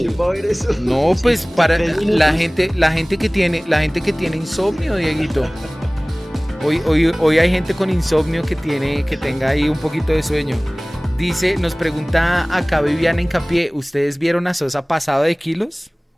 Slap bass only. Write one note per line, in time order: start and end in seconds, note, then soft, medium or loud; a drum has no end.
0.00 0.17 F1 medium
0.23 0.32 F1 medium
0.35 0.46 F2 medium
0.49 0.58 C2 loud
0.61 0.81 F1 loud
0.87 1.48 F1 medium
1.65 muted slap bass stroke soft
1.80 1.88 C2 loud
1.91 2.26 F1 medium
2.32 2.40 F1 medium
2.44 2.54 F2 medium
2.58 2.67 C2 loud
2.69 2.90 F1 loud
2.95 3.57 F1 medium
3.88 3.97 C2 loud
4.00 4.35 F1 medium
4.52 4.72 A1 medium
4.78 4.98 A1 loud
5.04 5.65 A1 medium
5.82 muted slap bass stroke soft
5.97 6.06 G1 loud
6.08 6.43 A1 medium
6.49 6.58 A1 medium
6.61 6.72 A2 medium
6.75 6.84 E1 loud
6.87 7.07 A1 loud
7.12 7.74 A1 medium
8.05 8.14 G1 loud
8.17 8.52 A1 medium
8.58 8.67 A1 medium
8.69 8.80 A2 medium
8.84 8.93 E1 loud
8.96 9.16 A1 loud
9.22 9.83 A1 medium
10.00 muted slap bass stroke soft
10.15 10.23 G1 loud
10.26 10.61 A1 medium
10.67 10.75 A1 medium
10.78 10.89 A2 medium
10.93 11.02 E1 loud
11.04 11.25 A1 loud
11.31 11.92 A1 medium
12.23 12.32 G1 loud
12.35 12.70 A1 medium
12.75 12.84 A1 medium
12.87 12.98 F2 medium
13.01 13.10 C2 loud
13.13 13.33 F1 loud
13.39 13.58 F1 medium